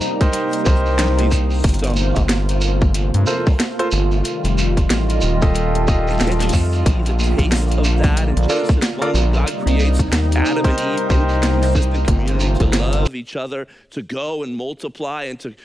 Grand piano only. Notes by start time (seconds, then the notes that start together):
0.21 D#4 G4 A#4 C5
0.66 D#4 G4 A#4 C5
3.27 F4 A4 A#4 C5
3.79 F4 A4 A#4 C5
5.42 F4 G4 A4 D#5
5.88 F4 G4 A4 D#5
8.49 F4 A4 A#4 D5
9.02 F4 A4 A#4 D5
10.64 D#4 G4 A#4 C5
11.10 D#4 G4 A#4 C5